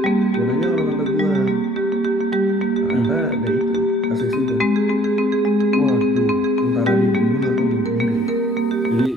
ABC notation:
X:1
M:4/4
L:1/16
Q:"Swing 16ths" 1/4=106
K:Gphr
V:1 name="Marimba"
B,2 G B, G B,2 G G, G B,2 G B, G B, | G2 B, G B, G2 B, G B, G2 B, G C G | C A C A C A A, A C A C A C A C2 | G2 B,2 G B,2 B B,2 B2 B, G B, G |]
V:2 name="Marimba" clef=bass
G,16 | G,16 | A,16 | G,16 |]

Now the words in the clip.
Gue nanya sama tante gue, ternyata ada itu kasus itu, Waduh. antara dibunuh atau bunuh diri. Jadi